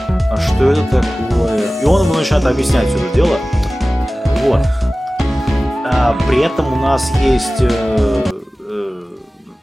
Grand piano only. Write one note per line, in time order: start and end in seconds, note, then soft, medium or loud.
0.00 0.43 A3 medium
0.00 0.43 C#4 medium
0.00 0.44 F#4 medium
0.00 0.47 A4 medium
0.46 1.83 A3 medium
0.46 1.83 C#4 medium
0.46 1.84 F#4 medium
0.46 1.84 A4 medium
1.86 2.42 A3 medium
1.86 2.40 C#4 soft
1.86 2.42 F#4 soft
1.86 2.42 A4 medium
2.41 4.60 B3 medium
2.41 4.60 C#4 medium
2.41 4.60 E4 medium
2.41 4.61 G#4 medium
5.20 5.40 C#4 loud
5.20 5.40 E4 loud
5.20 5.40 G#4 loud
5.47 5.67 C#4 loud
5.47 5.68 E4 loud
5.47 5.68 G#4 loud
5.92 6.10 C#4 medium
5.92 6.10 E4 loud
5.92 6.11 G#4 loud
6.20 6.38 C#4 loud
6.20 6.38 E4 loud
6.20 6.39 G#4 loud
7.13 8.31 A3 medium
7.13 8.31 C#4 medium
7.13 8.31 F#4 medium
7.13 8.31 A4 medium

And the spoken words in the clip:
а что это такое? И он ему начинает объяснять все это дело. Э, Вот. А, при этом у нас есть, э, э,